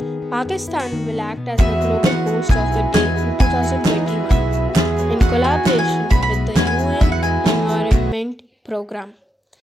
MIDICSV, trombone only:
0, 0, Header, 1, 2, 480
1, 0, Start_track
1, 0, Key_signature, 4, "major"
1, 0, Tempo, 451807
1, 1689, Time_signature, 4, 2, 24, 8
1, 8628, End_track
2, 0, Start_track
2, 0, Title_t, "Trombone"
2, 0, Program_c, 0, 57
2, 1672, Note_on_c, 0, 66, 101
2, 2636, Note_on_c, 0, 64, 97
2, 2652, Note_off_c, 0, 66, 0
2, 3115, Note_off_c, 0, 64, 0
2, 3122, Note_on_c, 0, 64, 99
2, 4076, Note_on_c, 0, 63, 100
2, 4092, Note_off_c, 0, 64, 0
2, 4314, Note_on_c, 0, 64, 99
2, 4330, Note_off_c, 0, 63, 0
2, 5044, Note_on_c, 0, 68, 115
2, 5060, Note_off_c, 0, 64, 0
2, 5521, Note_on_c, 0, 66, 114
2, 5537, Note_off_c, 0, 68, 0
2, 6676, Note_off_c, 0, 66, 0
2, 6953, Note_on_c, 0, 64, 97
2, 8406, Note_on_c, 0, 66, 102
2, 8421, Note_off_c, 0, 64, 0
2, 8628, Note_off_c, 0, 66, 0
2, 8628, End_track
0, 0, End_of_file